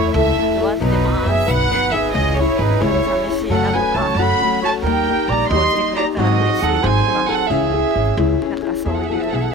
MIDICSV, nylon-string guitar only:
0, 0, Header, 1, 2, 480
1, 0, Start_track
1, 0, Key_signature, 4, "minor"
1, 0, Tempo, 446429
1, 883, Time_signature, 6, 3, 24, 8
1, 10253, End_track
2, 0, Start_track
2, 0, Title_t, "Nylon-string guitar"
2, 0, Program_c, 0, 24
2, 0, Note_on_c, 0, 52, 51
2, 0, Note_on_c, 0, 57, 57
2, 0, Note_on_c, 0, 64, 68
2, 0, Note_on_c, 0, 69, 57
2, 154, Note_off_c, 0, 69, 0
2, 156, Note_off_c, 0, 64, 0
2, 158, Note_off_c, 0, 52, 0
2, 159, Note_off_c, 0, 57, 0
2, 167, Note_on_c, 0, 69, 68
2, 168, Note_on_c, 0, 64, 62
2, 170, Note_on_c, 0, 52, 55
2, 172, Note_on_c, 0, 57, 62
2, 173, Note_on_c, 0, 49, 46
2, 397, Note_off_c, 0, 52, 0
2, 403, Note_off_c, 0, 57, 0
2, 406, Note_off_c, 0, 64, 0
2, 410, Note_on_c, 0, 52, 58
2, 416, Note_on_c, 0, 57, 59
2, 417, Note_off_c, 0, 69, 0
2, 419, Note_on_c, 0, 64, 68
2, 427, Note_off_c, 0, 49, 0
2, 430, Note_on_c, 0, 69, 62
2, 632, Note_off_c, 0, 69, 0
2, 634, Note_off_c, 0, 64, 0
2, 644, Note_off_c, 0, 57, 0
2, 645, Note_on_c, 0, 69, 52
2, 646, Note_off_c, 0, 52, 0
2, 647, Note_on_c, 0, 64, 51
2, 657, Note_on_c, 0, 57, 46
2, 860, Note_off_c, 0, 57, 0
2, 860, Note_on_c, 0, 47, 92
2, 861, Note_on_c, 0, 54, 93
2, 865, Note_on_c, 0, 59, 80
2, 868, Note_off_c, 0, 64, 0
2, 869, Note_off_c, 0, 69, 0
2, 872, Note_on_c, 0, 63, 80
2, 874, Note_on_c, 0, 71, 96
2, 1109, Note_off_c, 0, 71, 0
2, 1120, Note_off_c, 0, 63, 0
2, 1122, Note_on_c, 0, 71, 66
2, 1127, Note_off_c, 0, 47, 0
2, 1128, Note_off_c, 0, 54, 0
2, 1129, Note_off_c, 0, 59, 0
2, 1133, Note_on_c, 0, 63, 60
2, 1145, Note_on_c, 0, 59, 50
2, 1324, Note_off_c, 0, 59, 0
2, 1331, Note_off_c, 0, 63, 0
2, 1335, Note_on_c, 0, 54, 60
2, 1337, Note_on_c, 0, 59, 63
2, 1341, Note_off_c, 0, 71, 0
2, 1344, Note_on_c, 0, 63, 70
2, 1354, Note_on_c, 0, 71, 68
2, 1563, Note_off_c, 0, 71, 0
2, 1569, Note_off_c, 0, 63, 0
2, 1570, Note_off_c, 0, 54, 0
2, 1572, Note_off_c, 0, 59, 0
2, 1575, Note_on_c, 0, 71, 67
2, 1582, Note_on_c, 0, 63, 58
2, 1583, Note_on_c, 0, 54, 56
2, 1585, Note_on_c, 0, 59, 46
2, 1589, Note_on_c, 0, 47, 57
2, 1812, Note_off_c, 0, 54, 0
2, 1825, Note_off_c, 0, 59, 0
2, 1825, Note_on_c, 0, 54, 61
2, 1830, Note_off_c, 0, 63, 0
2, 1835, Note_off_c, 0, 71, 0
2, 1838, Note_on_c, 0, 59, 57
2, 1843, Note_on_c, 0, 63, 60
2, 1848, Note_on_c, 0, 71, 64
2, 1850, Note_off_c, 0, 47, 0
2, 2055, Note_off_c, 0, 71, 0
2, 2066, Note_off_c, 0, 63, 0
2, 2068, Note_on_c, 0, 71, 61
2, 2069, Note_off_c, 0, 54, 0
2, 2073, Note_off_c, 0, 59, 0
2, 2079, Note_on_c, 0, 63, 44
2, 2086, Note_on_c, 0, 59, 37
2, 2289, Note_on_c, 0, 52, 82
2, 2291, Note_on_c, 0, 49, 74
2, 2297, Note_off_c, 0, 59, 0
2, 2297, Note_off_c, 0, 63, 0
2, 2297, Note_off_c, 0, 71, 0
2, 2301, Note_on_c, 0, 61, 74
2, 2301, Note_on_c, 0, 64, 83
2, 2301, Note_on_c, 0, 68, 77
2, 2545, Note_off_c, 0, 68, 0
2, 2557, Note_off_c, 0, 52, 0
2, 2557, Note_off_c, 0, 61, 0
2, 2557, Note_off_c, 0, 64, 0
2, 2558, Note_off_c, 0, 49, 0
2, 2558, Note_on_c, 0, 68, 69
2, 2569, Note_on_c, 0, 64, 52
2, 2570, Note_on_c, 0, 61, 47
2, 2783, Note_off_c, 0, 61, 0
2, 2787, Note_on_c, 0, 52, 57
2, 2790, Note_off_c, 0, 68, 0
2, 2793, Note_off_c, 0, 64, 0
2, 2796, Note_on_c, 0, 61, 57
2, 2803, Note_on_c, 0, 68, 65
2, 2806, Note_on_c, 0, 64, 58
2, 3004, Note_off_c, 0, 64, 0
2, 3004, Note_off_c, 0, 68, 0
2, 3011, Note_off_c, 0, 61, 0
2, 3015, Note_off_c, 0, 52, 0
2, 3017, Note_on_c, 0, 64, 57
2, 3017, Note_on_c, 0, 68, 55
2, 3024, Note_on_c, 0, 61, 49
2, 3027, Note_on_c, 0, 52, 52
2, 3029, Note_on_c, 0, 49, 49
2, 3267, Note_off_c, 0, 52, 0
2, 3276, Note_off_c, 0, 61, 0
2, 3280, Note_on_c, 0, 52, 60
2, 3281, Note_off_c, 0, 64, 0
2, 3281, Note_off_c, 0, 68, 0
2, 3289, Note_on_c, 0, 61, 65
2, 3292, Note_off_c, 0, 49, 0
2, 3294, Note_on_c, 0, 64, 54
2, 3294, Note_on_c, 0, 68, 59
2, 3502, Note_off_c, 0, 68, 0
2, 3512, Note_off_c, 0, 64, 0
2, 3515, Note_on_c, 0, 68, 46
2, 3519, Note_off_c, 0, 61, 0
2, 3521, Note_off_c, 0, 52, 0
2, 3525, Note_on_c, 0, 64, 46
2, 3532, Note_on_c, 0, 61, 39
2, 3755, Note_off_c, 0, 61, 0
2, 3755, Note_off_c, 0, 68, 0
2, 3759, Note_on_c, 0, 42, 78
2, 3760, Note_off_c, 0, 64, 0
2, 3760, Note_on_c, 0, 54, 80
2, 3762, Note_on_c, 0, 49, 82
2, 3763, Note_on_c, 0, 57, 75
2, 3768, Note_on_c, 0, 61, 80
2, 3769, Note_on_c, 0, 66, 81
2, 4018, Note_off_c, 0, 66, 0
2, 4021, Note_off_c, 0, 42, 0
2, 4021, Note_off_c, 0, 54, 0
2, 4022, Note_off_c, 0, 49, 0
2, 4023, Note_off_c, 0, 57, 0
2, 4025, Note_off_c, 0, 61, 0
2, 4031, Note_on_c, 0, 66, 57
2, 4036, Note_on_c, 0, 61, 51
2, 4041, Note_on_c, 0, 57, 51
2, 4044, Note_on_c, 0, 54, 48
2, 4255, Note_off_c, 0, 54, 0
2, 4256, Note_off_c, 0, 57, 0
2, 4258, Note_off_c, 0, 61, 0
2, 4259, Note_off_c, 0, 66, 0
2, 4268, Note_on_c, 0, 54, 56
2, 4269, Note_on_c, 0, 57, 57
2, 4271, Note_on_c, 0, 61, 63
2, 4281, Note_on_c, 0, 66, 64
2, 4491, Note_off_c, 0, 61, 0
2, 4493, Note_off_c, 0, 66, 0
2, 4494, Note_off_c, 0, 54, 0
2, 4494, Note_off_c, 0, 57, 0
2, 4504, Note_on_c, 0, 61, 58
2, 4506, Note_on_c, 0, 66, 59
2, 4508, Note_on_c, 0, 49, 53
2, 4508, Note_on_c, 0, 57, 55
2, 4511, Note_on_c, 0, 42, 51
2, 4512, Note_on_c, 0, 54, 57
2, 4738, Note_off_c, 0, 54, 0
2, 4748, Note_off_c, 0, 57, 0
2, 4751, Note_on_c, 0, 54, 53
2, 4753, Note_off_c, 0, 61, 0
2, 4754, Note_off_c, 0, 66, 0
2, 4755, Note_off_c, 0, 49, 0
2, 4757, Note_off_c, 0, 42, 0
2, 4761, Note_on_c, 0, 57, 53
2, 4771, Note_on_c, 0, 61, 56
2, 4772, Note_on_c, 0, 66, 61
2, 4970, Note_off_c, 0, 66, 0
2, 4979, Note_off_c, 0, 54, 0
2, 4982, Note_off_c, 0, 61, 0
2, 4983, Note_on_c, 0, 66, 56
2, 4984, Note_off_c, 0, 57, 0
2, 4994, Note_on_c, 0, 61, 44
2, 4999, Note_on_c, 0, 57, 42
2, 5008, Note_on_c, 0, 54, 39
2, 5210, Note_off_c, 0, 66, 0
2, 5213, Note_on_c, 0, 51, 65
2, 5216, Note_off_c, 0, 61, 0
2, 5217, Note_off_c, 0, 54, 0
2, 5218, Note_off_c, 0, 57, 0
2, 5221, Note_on_c, 0, 55, 70
2, 5229, Note_on_c, 0, 58, 76
2, 5230, Note_on_c, 0, 63, 84
2, 5234, Note_on_c, 0, 67, 81
2, 5459, Note_off_c, 0, 67, 0
2, 5466, Note_off_c, 0, 51, 0
2, 5470, Note_off_c, 0, 55, 0
2, 5472, Note_on_c, 0, 67, 55
2, 5474, Note_off_c, 0, 58, 0
2, 5475, Note_off_c, 0, 63, 0
2, 5491, Note_on_c, 0, 63, 53
2, 5498, Note_on_c, 0, 58, 54
2, 5697, Note_off_c, 0, 67, 0
2, 5706, Note_off_c, 0, 58, 0
2, 5707, Note_off_c, 0, 63, 0
2, 5713, Note_on_c, 0, 55, 64
2, 5719, Note_on_c, 0, 58, 66
2, 5724, Note_on_c, 0, 63, 66
2, 5731, Note_on_c, 0, 67, 67
2, 5928, Note_off_c, 0, 67, 0
2, 5929, Note_off_c, 0, 63, 0
2, 5932, Note_off_c, 0, 55, 0
2, 5933, Note_off_c, 0, 58, 0
2, 5941, Note_on_c, 0, 67, 70
2, 5942, Note_on_c, 0, 63, 65
2, 5946, Note_on_c, 0, 58, 57
2, 5949, Note_on_c, 0, 55, 53
2, 5958, Note_on_c, 0, 51, 55
2, 6158, Note_off_c, 0, 55, 0
2, 6167, Note_off_c, 0, 58, 0
2, 6169, Note_off_c, 0, 63, 0
2, 6171, Note_on_c, 0, 55, 59
2, 6180, Note_on_c, 0, 58, 58
2, 6182, Note_on_c, 0, 63, 69
2, 6184, Note_off_c, 0, 67, 0
2, 6196, Note_off_c, 0, 51, 0
2, 6196, Note_on_c, 0, 67, 60
2, 6404, Note_off_c, 0, 55, 0
2, 6407, Note_off_c, 0, 67, 0
2, 6408, Note_off_c, 0, 58, 0
2, 6409, Note_off_c, 0, 63, 0
2, 6420, Note_on_c, 0, 67, 51
2, 6434, Note_on_c, 0, 63, 60
2, 6436, Note_on_c, 0, 58, 41
2, 6643, Note_off_c, 0, 63, 0
2, 6643, Note_off_c, 0, 67, 0
2, 6646, Note_off_c, 0, 58, 0
2, 6646, Note_on_c, 0, 51, 79
2, 6649, Note_on_c, 0, 44, 83
2, 6650, Note_on_c, 0, 60, 86
2, 6655, Note_on_c, 0, 54, 79
2, 6656, Note_on_c, 0, 63, 82
2, 6658, Note_on_c, 0, 68, 75
2, 6878, Note_off_c, 0, 68, 0
2, 6889, Note_off_c, 0, 63, 0
2, 6891, Note_on_c, 0, 68, 65
2, 6892, Note_off_c, 0, 60, 0
2, 6896, Note_off_c, 0, 51, 0
2, 6896, Note_off_c, 0, 54, 0
2, 6898, Note_off_c, 0, 44, 0
2, 6902, Note_on_c, 0, 63, 62
2, 6904, Note_on_c, 0, 60, 51
2, 6909, Note_on_c, 0, 54, 54
2, 7102, Note_off_c, 0, 54, 0
2, 7112, Note_off_c, 0, 60, 0
2, 7112, Note_off_c, 0, 63, 0
2, 7115, Note_on_c, 0, 54, 66
2, 7117, Note_off_c, 0, 68, 0
2, 7125, Note_on_c, 0, 60, 64
2, 7125, Note_on_c, 0, 63, 70
2, 7130, Note_on_c, 0, 68, 73
2, 7334, Note_off_c, 0, 60, 0
2, 7334, Note_off_c, 0, 68, 0
2, 7335, Note_off_c, 0, 63, 0
2, 7341, Note_off_c, 0, 54, 0
2, 7347, Note_on_c, 0, 60, 66
2, 7347, Note_on_c, 0, 68, 71
2, 7348, Note_on_c, 0, 63, 61
2, 7353, Note_on_c, 0, 44, 60
2, 7354, Note_on_c, 0, 54, 57
2, 7358, Note_on_c, 0, 51, 51
2, 7584, Note_off_c, 0, 54, 0
2, 7588, Note_off_c, 0, 60, 0
2, 7597, Note_on_c, 0, 54, 60
2, 7598, Note_off_c, 0, 68, 0
2, 7601, Note_on_c, 0, 60, 65
2, 7602, Note_off_c, 0, 63, 0
2, 7607, Note_off_c, 0, 44, 0
2, 7610, Note_off_c, 0, 51, 0
2, 7611, Note_on_c, 0, 68, 72
2, 7615, Note_on_c, 0, 63, 63
2, 7821, Note_off_c, 0, 68, 0
2, 7823, Note_off_c, 0, 63, 0
2, 7832, Note_off_c, 0, 54, 0
2, 7834, Note_off_c, 0, 60, 0
2, 7834, Note_on_c, 0, 68, 58
2, 7836, Note_on_c, 0, 63, 55
2, 7846, Note_on_c, 0, 54, 50
2, 7846, Note_on_c, 0, 60, 44
2, 8061, Note_off_c, 0, 54, 0
2, 8063, Note_off_c, 0, 68, 0
2, 8065, Note_off_c, 0, 60, 0
2, 8066, Note_on_c, 0, 52, 79
2, 8068, Note_off_c, 0, 63, 0
2, 8069, Note_on_c, 0, 49, 81
2, 8069, Note_on_c, 0, 61, 74
2, 8072, Note_on_c, 0, 64, 76
2, 8075, Note_on_c, 0, 68, 69
2, 8305, Note_off_c, 0, 68, 0
2, 8315, Note_off_c, 0, 64, 0
2, 8318, Note_on_c, 0, 68, 65
2, 8324, Note_off_c, 0, 61, 0
2, 8326, Note_off_c, 0, 52, 0
2, 8328, Note_off_c, 0, 49, 0
2, 8328, Note_on_c, 0, 64, 50
2, 8337, Note_on_c, 0, 61, 43
2, 8537, Note_off_c, 0, 61, 0
2, 8539, Note_off_c, 0, 64, 0
2, 8542, Note_on_c, 0, 52, 60
2, 8548, Note_off_c, 0, 68, 0
2, 8550, Note_on_c, 0, 61, 63
2, 8552, Note_on_c, 0, 64, 68
2, 8560, Note_on_c, 0, 68, 66
2, 8781, Note_off_c, 0, 68, 0
2, 8785, Note_off_c, 0, 52, 0
2, 8785, Note_off_c, 0, 61, 0
2, 8790, Note_off_c, 0, 64, 0
2, 8794, Note_on_c, 0, 68, 69
2, 8797, Note_on_c, 0, 61, 64
2, 8803, Note_on_c, 0, 52, 53
2, 8803, Note_on_c, 0, 64, 58
2, 8810, Note_on_c, 0, 49, 57
2, 9024, Note_off_c, 0, 52, 0
2, 9035, Note_off_c, 0, 61, 0
2, 9037, Note_on_c, 0, 52, 58
2, 9038, Note_off_c, 0, 64, 0
2, 9042, Note_off_c, 0, 68, 0
2, 9048, Note_on_c, 0, 61, 60
2, 9051, Note_on_c, 0, 64, 61
2, 9055, Note_on_c, 0, 68, 70
2, 9063, Note_off_c, 0, 49, 0
2, 9263, Note_off_c, 0, 68, 0
2, 9270, Note_off_c, 0, 64, 0
2, 9276, Note_on_c, 0, 68, 60
2, 9277, Note_off_c, 0, 61, 0
2, 9281, Note_off_c, 0, 52, 0
2, 9283, Note_on_c, 0, 64, 49
2, 9290, Note_on_c, 0, 61, 49
2, 9508, Note_off_c, 0, 64, 0
2, 9511, Note_off_c, 0, 68, 0
2, 9512, Note_on_c, 0, 52, 63
2, 9517, Note_off_c, 0, 61, 0
2, 9521, Note_on_c, 0, 59, 62
2, 9521, Note_on_c, 0, 64, 61
2, 9524, Note_on_c, 0, 68, 67
2, 9767, Note_off_c, 0, 68, 0
2, 9778, Note_off_c, 0, 64, 0
2, 9779, Note_off_c, 0, 52, 0
2, 9780, Note_on_c, 0, 68, 58
2, 9783, Note_off_c, 0, 59, 0
2, 9791, Note_on_c, 0, 64, 47
2, 9798, Note_on_c, 0, 59, 40
2, 10006, Note_off_c, 0, 59, 0
2, 10012, Note_off_c, 0, 64, 0
2, 10013, Note_off_c, 0, 68, 0
2, 10015, Note_on_c, 0, 52, 48
2, 10018, Note_on_c, 0, 59, 49
2, 10025, Note_on_c, 0, 64, 50
2, 10025, Note_on_c, 0, 68, 61
2, 10231, Note_off_c, 0, 64, 0
2, 10235, Note_off_c, 0, 68, 0
2, 10240, Note_off_c, 0, 59, 0
2, 10250, Note_off_c, 0, 52, 0
2, 10253, End_track
0, 0, End_of_file